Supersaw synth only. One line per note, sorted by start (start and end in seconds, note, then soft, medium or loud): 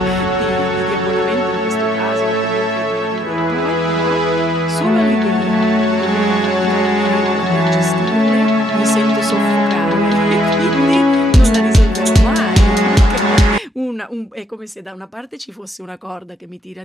0.00 1.51 F#3 medium
0.00 1.51 F#4 medium
0.00 3.14 A4 medium
0.00 3.14 C#5 medium
1.54 3.16 A3 medium
1.54 3.16 E5 medium
3.18 4.79 E3 medium
3.18 4.79 E4 medium
3.18 4.79 G#4 medium
3.18 4.79 B4 medium
4.81 8.04 F#3 medium
4.81 8.04 F#4 medium
4.81 9.67 C#5 medium
4.81 9.67 A5 medium
8.07 9.69 C#4 medium
8.07 9.69 E5 medium
9.71 11.32 E3 medium
9.71 11.32 E4 medium
9.71 11.32 G#4 medium
9.71 11.32 B4 medium
11.34 13.58 F#3 medium
11.34 13.58 F#4 medium
11.34 13.58 C#5 medium
11.34 13.58 A5 medium